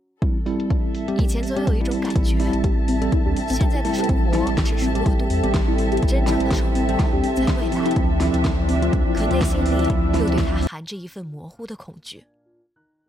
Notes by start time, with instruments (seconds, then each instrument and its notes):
0.22 tine electric piano G3 C4 E4, string section A4, kick, closed hi-hat
0.46 tine electric piano G3 C4 E4, open hi-hat
0.60 closed hi-hat
0.70 kick, closed hi-hat
0.77 string section E5
0.95 open hi-hat
1.08 tine electric piano G3 C4 G4, closed hi-hat
1.19 kick, closed hi-hat
1.34 string section A5
1.43 open hi-hat
1.56 tine electric piano G3 C4 G4, closed hi-hat
1.67 kick, closed hi-hat
1.81 tine electric piano G3 C4 E4
1.91 open hi-hat
2.05 closed hi-hat
2.10 closed hi-hat
2.15 sub bass A1, tine electric piano G3 C4 E4, ambient pad C4 A4 G5, synth arpeggio sound C4, kick, closed hi-hat
2.40 tine electric piano G3 C4 E4, synth arpeggio sound E4, open hi-hat
2.53 sub bass A1, closed hi-hat
2.64 synth arpeggio sound G4, kick, closed hi-hat
2.88 synth arpeggio sound C4, open hi-hat
3.02 tine electric piano G3 C4 A4, closed hi-hat
3.12 synth arpeggio sound E4, kick, closed hi-hat
3.26 sub bass D2, tine electric piano G3 C4 D4, synth arpeggio sound G4
3.36 open hi-hat
3.50 sub bass A1, synth arpeggio sound C4, closed hi-hat
3.61 kick, closed hi-hat
3.74 synth arpeggio sound E4
3.85 tine electric piano G3 C4 E4, open hi-hat
3.98 synth arpeggio sound G4, closed hi-hat
4.04 closed hi-hat
4.09 sub bass A1, tine electric piano G3 C4 E4, ambient pad C4 A4 G5, synth arpeggio sound C4, kick, closed hi-hat
4.33 tine electric piano G3 C4 E4, synth arpeggio sound E4, snare, open hi-hat
4.47 sub bass A1, closed hi-hat
4.58 synth arpeggio sound G4, kick, snare, closed hi-hat
4.82 synth arpeggio sound C4, open hi-hat
4.95 tine electric piano G3 C4 G4, closed hi-hat
5.06 sub bass A1, synth arpeggio sound E4, kick, closed hi-hat
5.19 synth arpeggio sound G4
5.30 sub bass E2, open hi-hat
5.44 sub bass A1, tine electric piano G3 C4 G4, synth arpeggio sound C4, closed hi-hat
5.54 kick, snare, closed hi-hat
5.68 tine electric piano G3 C4 E4, synth arpeggio sound E4
5.78 open hi-hat
5.92 synth arpeggio sound G4, closed hi-hat
5.97 closed hi-hat
6.03 sub bass A1, tine electric piano G3 C4 E4, synth arpeggio sound C4, ambient pad G4, kick, closed hi-hat
6.27 tine electric piano G3 C4 E4, synth arpeggio sound E4, snare, open hi-hat
6.40 sub bass A1, closed hi-hat
6.51 synth arpeggio sound G4, kick, snare, closed hi-hat
6.75 synth arpeggio sound C4, open hi-hat
6.89 tine electric piano G3 C4 A4, closed hi-hat
6.99 synth arpeggio sound E4, kick, snare, closed hi-hat
7.13 sub bass D2, tine electric piano G3 C4 D4, synth arpeggio sound G4
7.24 open hi-hat
7.37 sub bass A1, synth arpeggio sound C4, closed hi-hat
7.48 kick, snare, closed hi-hat
7.61 synth arpeggio sound E4
7.72 tine electric piano F3 C4 E4, ambient pad F3 E5, string section D4, open hi-hat
7.86 synth arpeggio sound E4, closed hi-hat
7.91 closed hi-hat
7.96 sub bass D2, tine electric piano F3 C4 E4, synth arpeggio sound C4, kick, closed hi-hat
8.20 tine electric piano F3 C4 E4, synth arpeggio sound D4, snare, open hi-hat
8.34 sub bass D2, closed hi-hat
8.45 synth arpeggio sound E4, kick, snare, closed hi-hat
8.69 synth arpeggio sound C4, open hi-hat
8.82 tine electric piano F3 C4 F4, closed hi-hat
8.93 sub bass D2, synth arpeggio sound D4, kick, closed hi-hat
9.07 synth arpeggio sound E4
9.17 sub bass A1, open hi-hat
9.31 sub bass D2, tine electric piano F3 C4 F4, synth arpeggio sound C4, closed hi-hat
9.41 kick, snare, closed hi-hat
9.55 tine electric piano F3 C4 E4, synth arpeggio sound D4
9.66 open hi-hat
9.79 synth arpeggio sound E4, closed hi-hat
9.85 closed hi-hat
9.90 sub bass D2, tine electric piano F3 C4 E4, synth arpeggio sound C4, kick, closed hi-hat
10.14 tine electric piano F3 C4 E4, synth arpeggio sound D4, snare, open hi-hat
10.28 sub bass D2, closed hi-hat
10.38 synth arpeggio sound E4, kick, snare, closed hi-hat
10.62 synth arpeggio sound C4, open hi-hat